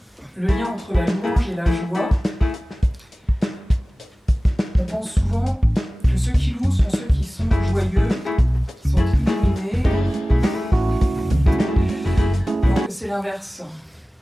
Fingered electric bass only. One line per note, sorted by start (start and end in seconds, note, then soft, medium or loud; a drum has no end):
5.17 5.52 F#1 medium
5.63 5.73 A1 medium
6.05 6.27 B1 medium
6.34 6.47 C#2 medium
6.64 6.76 F#2 medium
6.93 muted fingered electric bass stroke soft
7.10 7.19 C#2 medium
7.39 7.48 F1 medium
7.51 7.86 F#1 loud
7.97 8.07 A1 medium
8.39 8.61 B1 medium
8.85 8.94 C#2 medium
8.97 9.10 F#2 medium
9.14 9.23 C#2 medium
9.44 9.53 F#2 medium
9.73 9.82 F1 medium
9.85 10.07 F#1 loud
10.31 10.40 B1 medium
10.72 10.94 A1 medium
11.19 muted fingered electric bass stroke soft
11.31 11.53 C#2 medium
11.77 11.86 F#2 medium
12.05 12.15 F1 medium
12.18 12.40 F#1 loud
12.64 12.73 B1 medium